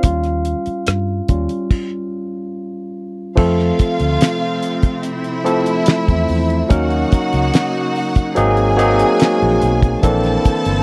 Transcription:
Already playing: F5
0.03 D#2 G3 C#4 F4, kick, closed hi-hat
0.24 cross-stick, closed hi-hat
0.45 closed hi-hat
0.66 muted fingered electric bass stroke, closed hi-hat
0.87 G2, cross-stick, closed hi-hat
1.28 D#2 G3 C#4 F4, kick, closed hi-hat
1.49 closed hi-hat
1.70 kick, crash
3.36 F2 C3 F3 A3 C4 F4 A4 F5, kick, crash
3.59 snare
3.79 kick, closed hi-hat
4.00 D2, closed hi-hat
4.21 snare, closed hi-hat
4.63 closed hi-hat
4.83 kick, closed hi-hat
5.03 E4 E5, closed hi-hat
5.24 closed hi-hat
5.44 F3 A3 C4 E4 A4, closed hi-hat
5.66 closed hi-hat
5.86 snare, closed hi-hat
6.08 E2, kick, closed hi-hat
6.28 E2, open hi-hat
6.50 closed hi-hat
6.69 D#2 C#3 F#3 A#3 C#4 D#4 F#4 A#4 F#5, kick, closed hi-hat
6.90 closed hi-hat
7.12 kick, closed hi-hat
7.33 C#2, closed hi-hat
7.54 snare, closed hi-hat
7.96 open hi-hat
8.15 kick, closed hi-hat
8.35 G#1 F#3 G#3 A#3 C4 D#4 F#4 G#4 G#5, closed hi-hat
8.57 closed hi-hat
8.77 F#3 A#3 C4 D#4 G#4, closed hi-hat
8.99 closed hi-hat
9.20 snare, closed hi-hat
9.42 A#1, closed hi-hat
9.62 B1, closed hi-hat
9.82 kick, closed hi-hat
10.02 A#1 D3 E3 A#3 C4 D4 E4 A4 A5, kick, closed hi-hat
10.24 snare, closed hi-hat
10.45 kick, closed hi-hat
10.65 G1, closed hi-hat

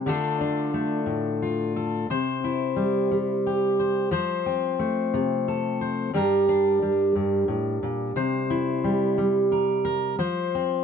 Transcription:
0.06 D3 A3 D4 F4 A4
0.41 D4
0.74 A3
1.06 A2
1.42 F4
1.76 A4
2.10 C3 C5
2.44 E4
2.76 G3
3.11 G3
3.46 G4
3.80 C5
4.11 F3 C5
4.46 C4
4.79 A3
5.14 C3
5.48 A4
5.81 C5
6.14 G2 G3 D4 G4 A#4
6.49 D4
6.82 G3
7.15 G2
7.48 A2
7.83 A#2
8.16 C3 C5
8.50 E4
8.84 G3
9.18 G3
9.52 A#4
9.85 A#4
10.19 F3 C5
10.55 C4

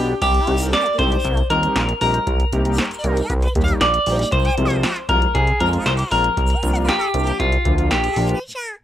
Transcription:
Already playing: B1 B3 D4 G4
0.22 C2 G4, kick, closed hi-hat, crash
0.34 closed hi-hat
0.47 C2 G3 C4 D#4 G4, closed hi-hat
0.60 G3 C4 D#4 A#4, closed hi-hat
0.73 D5, snare, closed hi-hat
0.86 closed hi-hat
0.99 C2 G3 C4 D#4 G4 C5, kick, closed hi-hat
1.12 closed hi-hat
1.25 C2, kick, closed hi-hat
1.37 closed hi-hat
1.50 D#2 G3 C4 D#4 F4 A#4, closed hi-hat
1.63 G3 C4 D#4 G4, closed hi-hat
1.76 A#1, snare, closed hi-hat
1.89 closed hi-hat
2.01 A#1 G3 C4 D#4 G4 A#4, open hi-hat
2.14 closed hi-hat
2.27 C2, kick, closed hi-hat
2.40 closed hi-hat
2.53 C2 G3 A#3 D#4 G4, closed hi-hat
2.65 G3 A#3 D#4 G4, closed hi-hat
2.78 snare, closed hi-hat
2.91 closed hi-hat
3.04 C2 G3 A#3 D#4 A#4, closed hi-hat
3.17 closed hi-hat
3.30 C2, kick, closed hi-hat
3.42 closed hi-hat
3.55 D#2 G3 A#3 D#4 G4, kick, closed hi-hat
3.68 G3 A#3 D#4 G4, closed hi-hat
3.81 A#1 D5, snare, closed hi-hat
3.94 closed hi-hat
4.06 A#1 G3 A#3 D#4 G4, open hi-hat
4.19 closed hi-hat
4.32 C2 C5, kick, closed hi-hat
4.45 closed hi-hat
4.58 C2 F3 G#3 C4 F4, closed hi-hat
4.70 F3 G#3 C4 F4, closed hi-hat
4.83 snare, closed hi-hat
4.96 closed hi-hat
5.09 C2 F3 G#3 C4 F4 A#4, kick, closed hi-hat
5.22 closed hi-hat
5.35 C2 G#4, kick, closed hi-hat
5.47 closed hi-hat
5.60 F2 F3 G#3 C4 F4 A#4, closed hi-hat
5.73 F3 G#3 C4 F4, closed hi-hat
5.86 C2 C5, snare, closed hi-hat
5.99 closed hi-hat
6.11 A#1 F3 G#3 C4 F4 A#4, open hi-hat
6.24 closed hi-hat
6.37 C2, kick, closed hi-hat
6.50 closed hi-hat
6.63 C2 F3 A#3 D4 F4, closed hi-hat
6.75 F3 A#3 D4 F4, closed hi-hat
6.89 G4, snare, closed hi-hat
7.01 closed hi-hat
7.14 C2 F3 A#3 D4 G4, closed hi-hat
7.27 closed hi-hat
7.40 C2 F4, kick, closed hi-hat
7.52 closed hi-hat
7.65 D2 F3 A#3 D4 F4, kick, closed hi-hat
7.78 F3 A#3 D4 F4, closed hi-hat
7.91 A#1 G4, snare, closed hi-hat
8.04 closed hi-hat
8.16 A#1 F3 A#3 D4 F4, open hi-hat
8.29 closed hi-hat

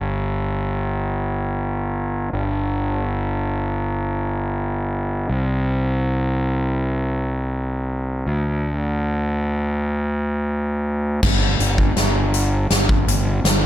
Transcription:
Already playing: G1
2.33 G1
5.29 C2
8.26 D2
11.23 G1, kick, snare, crash
11.59 G1, closed hi-hat
11.78 kick
11.96 G1, snare, closed hi-hat
12.34 closed hi-hat
12.70 G1, snare, closed hi-hat
12.89 kick
13.07 G1, closed hi-hat
13.44 G1, snare, closed hi-hat

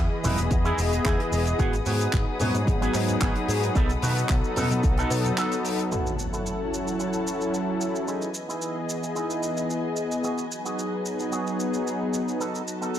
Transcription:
Already playing: G#4 B5 D#6
0.23 E1 E3 B3 D#4 E4 G#4 B4 D#5, open hi-hat, low conga, shaker
0.38 E1, closed hi-hat, shaker
0.51 E2, muted clean electric guitar stroke, kick, closed hi-hat, high conga, shaker
0.65 D#4 E4 G#4, closed hi-hat, shaker
0.78 E1, open hi-hat, shaker
0.92 muted clean electric guitar stroke, closed hi-hat, high conga, shaker
1.05 E2 D#4 E4 G#4, kick, clap, closed hi-hat, shaker
1.20 closed hi-hat
1.32 E1, muted clean electric guitar stroke, open hi-hat, shaker
1.46 closed hi-hat, shaker
1.59 G#1 B3 F#4 G#4 F#5 B5, kick, closed hi-hat, shaker
1.73 closed hi-hat, shaker
1.86 G#2 B3 F#4 G#4, open hi-hat, high conga, shaker
2.01 closed hi-hat, shaker
2.13 G#1, kick, clap, closed hi-hat, shaker
2.39 G#2 F#3 B3 D#4 F#4 G#4, open hi-hat, low conga, shaker
2.55 G#2, closed hi-hat, shaker
2.67 G#1, muted clean electric guitar stroke, kick, closed hi-hat, high conga, shaker
2.81 B3 F#4 G#4, closed hi-hat, shaker
2.94 G#2, clap, open hi-hat, shaker
3.08 muted clean electric guitar stroke, closed hi-hat, high conga, shaker
3.20 G#1 B3 F#4 G#4, kick, clap, closed hi-hat, shaker
3.35 closed hi-hat
3.48 G#2, muted clean electric guitar stroke, open hi-hat, shaker
3.63 closed hi-hat, shaker
3.75 B1 B3 D#4 A4, kick, closed hi-hat, shaker
3.89 closed hi-hat, shaker
4.02 B2 B3 D#4 F#4, open hi-hat, high conga, shaker
4.17 closed hi-hat, shaker
4.29 B1, kick, clap, closed hi-hat, shaker
4.44 shaker
4.55 B2 F#3 B3 D#4 A4, open hi-hat, low conga, shaker
4.71 B2, closed hi-hat, shaker
4.83 B1, muted clean electric guitar stroke, kick, closed hi-hat, high conga, shaker
4.97 B3 D#4 A4, closed hi-hat, shaker
5.11 B2, open hi-hat, shaker
5.24 muted clean electric guitar stroke, closed hi-hat, high conga, shaker
5.37 B3 D#4 A4, clap, closed hi-hat, shaker
5.52 closed hi-hat, shaker
5.64 muted clean electric guitar stroke, open hi-hat, shaker
5.79 closed hi-hat, shaker
5.91 E3 E4 F#4 A4 C#5 F#5 A5, impact, shaker
6.07 shaker
6.19 shaker
6.33 E4 F#4 A4, shaker
6.46 shaker
6.72 F#3 C#4 E4 A4, shaker
6.87 muted clean electric guitar stroke, shaker
6.99 E4 F#4 A4, shaker
7.13 shaker
7.27 shaker
7.41 shaker
7.54 shaker
7.81 shaker
7.95 shaker
8.07 D#4 E4 G#4 B4 D#5 G#5, shaker
8.22 shaker
8.34 shaker
8.49 D#4 E4 G#4, shaker
8.62 shaker
8.88 E3 B3 G#4 D#5, shaker
9.03 muted clean electric guitar stroke, shaker
9.15 D#4 E4 G#4, shaker
9.30 shaker
9.43 shaker
9.57 shaker
9.70 shaker
9.96 shaker
10.11 shaker
10.24 B3 F#4 G#4, shaker
10.38 shaker
10.52 shaker
10.65 B3 F#4 G#4, shaker
10.79 shaker
11.04 F#3 B3 D#4 G#4, shaker
11.19 muted clean electric guitar stroke, shaker
11.32 B3 F#4 G#4, shaker
11.47 shaker
11.60 shaker
11.74 shaker
11.87 shaker
12.14 shaker
12.28 shaker
12.40 B3 D#4 A4 D#5 A5, shaker
12.55 shaker
12.68 shaker
12.81 B3 D#4 A4, shaker
12.95 shaker

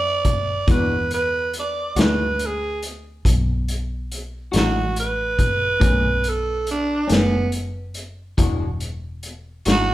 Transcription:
Already playing: F#2 D5
0.25 kick, closed hi-hat
0.67 E2 E3 G#3 D4 F#4 B4, kick, closed hi-hat
1.11 B4, closed hi-hat
1.53 closed hi-hat
1.60 D5
1.96 D2 E3 G#3 D4 F#4, snare, closed hi-hat
2.01 B4
2.39 closed hi-hat
2.46 G#4
2.83 closed hi-hat
3.25 B1, kick, closed hi-hat
3.68 closed hi-hat
4.12 closed hi-hat
4.52 A1 E3 G#3 D4 F#4, closed hi-hat
4.56 F#4, snare
4.96 B4, closed hi-hat
5.39 kick, closed hi-hat
5.80 B1 B2 D#3 A3 C#4, kick, closed hi-hat
6.24 closed hi-hat
6.29 A4
6.67 closed hi-hat
6.71 D4
7.07 F#1 B2 D#3 A3 C#4, closed hi-hat
7.12 B3, snare
7.52 closed hi-hat
7.94 closed hi-hat
8.38 E1 E3 G#3 D4 F#4, kick, closed hi-hat
8.80 closed hi-hat
9.23 closed hi-hat
9.65 G#1 E3 G#3 D4 F#4, snare, closed hi-hat
9.70 F#4

